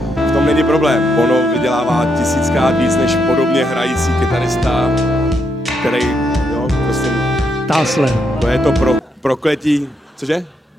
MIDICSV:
0, 0, Header, 1, 5, 480
1, 0, Start_track
1, 0, Key_signature, 0, "major"
1, 0, Tempo, 689655
1, 342, Time_signature, 6, 3, 24, 8
1, 6257, End_track
2, 0, Start_track
2, 0, Title_t, "Tenor saxophone"
2, 0, Program_c, 0, 66
2, 117, Note_on_c, 0, 64, 86
2, 562, Note_off_c, 0, 64, 0
2, 600, Note_on_c, 0, 64, 85
2, 1074, Note_on_c, 0, 62, 73
2, 1085, Note_off_c, 0, 64, 0
2, 1257, Note_off_c, 0, 62, 0
2, 1262, Note_on_c, 0, 64, 51
2, 1313, Note_on_c, 0, 62, 87
2, 1324, Note_off_c, 0, 64, 0
2, 1801, Note_on_c, 0, 64, 94
2, 1811, Note_off_c, 0, 62, 0
2, 2517, Note_on_c, 0, 67, 79
2, 2528, Note_off_c, 0, 64, 0
2, 3002, Note_on_c, 0, 65, 83
2, 3012, Note_off_c, 0, 67, 0
2, 3237, Note_on_c, 0, 64, 89
2, 3247, Note_off_c, 0, 65, 0
2, 3761, Note_off_c, 0, 64, 0
2, 3958, Note_on_c, 0, 62, 80
2, 4642, Note_off_c, 0, 62, 0
2, 4679, Note_on_c, 0, 67, 93
2, 5363, Note_off_c, 0, 67, 0
2, 5399, Note_on_c, 0, 60, 72
2, 5819, Note_on_c, 0, 63, 61
2, 5829, Note_off_c, 0, 60, 0
2, 5875, Note_on_c, 0, 64, 90
2, 5885, Note_off_c, 0, 63, 0
2, 6257, Note_off_c, 0, 64, 0
2, 6257, End_track
3, 0, Start_track
3, 0, Title_t, "Tine electric piano"
3, 0, Program_c, 1, 4
3, 0, Control_c, 1, 64, 127
3, 0, Note_on_c, 1, 48, 52
3, 0, Note_on_c, 1, 55, 50
3, 0, Note_on_c, 1, 57, 51
3, 0, Note_on_c, 1, 62, 48
3, 0, Note_on_c, 1, 66, 44
3, 0, Note_on_c, 1, 67, 55
3, 305, Note_off_c, 1, 48, 0
3, 314, Note_off_c, 1, 55, 0
3, 317, Note_on_c, 1, 50, 52
3, 323, Note_off_c, 1, 57, 0
3, 331, Note_off_c, 1, 62, 0
3, 336, Note_on_c, 1, 57, 49
3, 349, Note_on_c, 1, 60, 50
3, 352, Control_c, 1, 64, 0
3, 357, Note_off_c, 1, 66, 0
3, 363, Note_off_c, 1, 67, 0
3, 371, Note_on_c, 1, 64, 46
3, 389, Note_on_c, 1, 66, 62
3, 463, Control_c, 1, 64, 127
3, 1742, Note_off_c, 1, 50, 0
3, 1751, Note_off_c, 1, 57, 0
3, 1758, Note_off_c, 1, 60, 0
3, 1760, Note_on_c, 1, 55, 52
3, 1769, Note_off_c, 1, 64, 0
3, 1775, Note_on_c, 1, 62, 49
3, 1778, Note_off_c, 1, 66, 0
3, 1789, Control_c, 1, 64, 0
3, 1789, Note_on_c, 1, 76, 49
3, 1802, Note_on_c, 1, 53, 50
3, 1817, Note_on_c, 1, 69, 50
3, 1834, Note_on_c, 1, 71, 60
3, 1891, Control_c, 1, 64, 127
3, 3183, Note_off_c, 1, 55, 0
3, 3190, Note_off_c, 1, 62, 0
3, 3195, Note_on_c, 1, 48, 52
3, 3198, Note_off_c, 1, 76, 0
3, 3204, Note_off_c, 1, 53, 0
3, 3211, Note_on_c, 1, 55, 47
3, 3212, Note_off_c, 1, 69, 0
3, 3220, Note_off_c, 1, 71, 0
3, 3230, Note_on_c, 1, 62, 49
3, 3231, Control_c, 1, 64, 0
3, 3247, Note_on_c, 1, 63, 38
3, 3264, Note_on_c, 1, 69, 62
3, 3280, Note_off_c, 1, 63, 0
3, 3292, Note_on_c, 1, 64, 51
3, 3334, Control_c, 1, 64, 127
3, 4620, Note_off_c, 1, 48, 0
3, 4628, Note_off_c, 1, 55, 0
3, 4636, Note_on_c, 1, 48, 53
3, 4638, Note_off_c, 1, 62, 0
3, 4654, Note_on_c, 1, 55, 52
3, 4655, Note_off_c, 1, 69, 0
3, 4669, Note_off_c, 1, 64, 0
3, 4672, Note_on_c, 1, 62, 52
3, 4691, Note_on_c, 1, 64, 48
3, 4707, Note_on_c, 1, 69, 56
3, 6061, Note_off_c, 1, 48, 0
3, 6070, Note_off_c, 1, 55, 0
3, 6077, Note_on_c, 1, 50, 52
3, 6079, Note_off_c, 1, 62, 0
3, 6089, Note_off_c, 1, 64, 0
3, 6091, Note_on_c, 1, 57, 51
3, 6096, Note_off_c, 1, 69, 0
3, 6109, Note_on_c, 1, 60, 50
3, 6111, Control_c, 1, 64, 0
3, 6126, Note_on_c, 1, 64, 49
3, 6146, Note_on_c, 1, 66, 59
3, 6215, Control_c, 1, 64, 127
3, 6257, Note_off_c, 1, 50, 0
3, 6257, Note_off_c, 1, 57, 0
3, 6257, Note_off_c, 1, 60, 0
3, 6257, Note_off_c, 1, 64, 0
3, 6257, Note_off_c, 1, 66, 0
3, 6257, End_track
4, 0, Start_track
4, 0, Title_t, "Analog synth bass"
4, 0, Program_c, 2, 38
4, 0, Note_on_c, 2, 33, 82
4, 86, Note_off_c, 2, 33, 0
4, 116, Note_on_c, 2, 37, 82
4, 326, Note_off_c, 2, 37, 0
4, 357, Note_on_c, 2, 38, 88
4, 801, Note_off_c, 2, 38, 0
4, 838, Note_on_c, 2, 40, 43
4, 882, Note_off_c, 2, 40, 0
4, 1081, Note_on_c, 2, 40, 45
4, 1125, Note_off_c, 2, 40, 0
4, 1319, Note_on_c, 2, 40, 80
4, 1794, Note_on_c, 2, 31, 90
4, 1805, Note_off_c, 2, 40, 0
4, 2240, Note_off_c, 2, 31, 0
4, 2277, Note_on_c, 2, 28, 40
4, 2321, Note_off_c, 2, 28, 0
4, 2752, Note_on_c, 2, 28, 81
4, 2964, Note_off_c, 2, 28, 0
4, 2994, Note_on_c, 2, 35, 87
4, 3205, Note_off_c, 2, 35, 0
4, 3229, Note_on_c, 2, 36, 94
4, 3678, Note_off_c, 2, 36, 0
4, 3709, Note_on_c, 2, 38, 41
4, 3755, Note_off_c, 2, 38, 0
4, 3954, Note_on_c, 2, 38, 44
4, 3999, Note_off_c, 2, 38, 0
4, 4192, Note_on_c, 2, 38, 72
4, 4639, Note_off_c, 2, 38, 0
4, 4666, Note_on_c, 2, 36, 96
4, 5116, Note_off_c, 2, 36, 0
4, 5148, Note_on_c, 2, 33, 41
4, 5195, Note_off_c, 2, 33, 0
4, 5630, Note_on_c, 2, 33, 89
4, 5842, Note_off_c, 2, 33, 0
4, 5869, Note_on_c, 2, 37, 82
4, 6082, Note_off_c, 2, 37, 0
4, 6104, Note_on_c, 2, 38, 94
4, 6257, Note_off_c, 2, 38, 0
4, 6257, End_track
5, 0, Start_track
5, 0, Title_t, "Drums"
5, 3220, Note_on_c, 9, 42, 66
5, 3221, Note_on_c, 9, 36, 97
5, 3290, Note_off_c, 9, 42, 0
5, 3291, Note_off_c, 9, 36, 0
5, 3462, Note_on_c, 9, 42, 44
5, 3532, Note_off_c, 9, 42, 0
5, 3701, Note_on_c, 9, 42, 46
5, 3703, Note_on_c, 9, 36, 71
5, 3771, Note_off_c, 9, 42, 0
5, 3772, Note_off_c, 9, 36, 0
5, 3936, Note_on_c, 9, 42, 65
5, 3954, Note_on_c, 9, 26, 94
5, 4005, Note_off_c, 9, 42, 0
5, 4024, Note_off_c, 9, 26, 0
5, 4179, Note_on_c, 9, 42, 51
5, 4248, Note_off_c, 9, 42, 0
5, 4416, Note_on_c, 9, 42, 43
5, 4422, Note_on_c, 9, 36, 78
5, 4486, Note_off_c, 9, 42, 0
5, 4492, Note_off_c, 9, 36, 0
5, 4660, Note_on_c, 9, 36, 98
5, 4660, Note_on_c, 9, 42, 62
5, 4729, Note_off_c, 9, 36, 0
5, 4729, Note_off_c, 9, 42, 0
5, 4900, Note_on_c, 9, 42, 41
5, 4970, Note_off_c, 9, 42, 0
5, 5141, Note_on_c, 9, 42, 44
5, 5142, Note_on_c, 9, 36, 73
5, 5210, Note_off_c, 9, 42, 0
5, 5211, Note_off_c, 9, 36, 0
5, 5376, Note_on_c, 9, 42, 65
5, 5395, Note_on_c, 9, 26, 94
5, 5446, Note_off_c, 9, 42, 0
5, 5465, Note_off_c, 9, 26, 0
5, 5618, Note_on_c, 9, 42, 46
5, 5687, Note_off_c, 9, 42, 0
5, 5857, Note_on_c, 9, 42, 43
5, 5862, Note_on_c, 9, 36, 73
5, 5927, Note_off_c, 9, 42, 0
5, 5932, Note_off_c, 9, 36, 0
5, 6095, Note_on_c, 9, 42, 66
5, 6098, Note_on_c, 9, 36, 105
5, 6164, Note_off_c, 9, 42, 0
5, 6168, Note_off_c, 9, 36, 0
5, 6257, End_track
0, 0, End_of_file